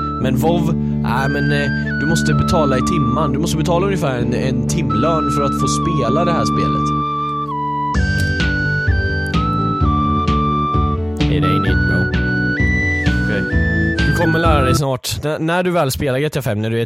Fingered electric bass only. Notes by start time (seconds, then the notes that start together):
Already playing: D2
0.22 D2
2.10 D2
4.20 D2
6.07 D2
7.95 G1
8.41 G1
8.88 G1
9.34 A1
9.81 D2
10.28 D2
10.74 D2
11.20 D3
11.67 B1
12.14 B1
12.60 B1
13.06 B1
13.52 A1
13.98 A1
14.45 A1
14.68 A1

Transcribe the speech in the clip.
Men WoW, nej men eh, du måste betala i timman. Du måste betala ungefär en, en timlön för att få spela det här spelet. It ain't it bro. Okej. Du kommer lära dig snart, N- när du väl spelar GTA 5 när du är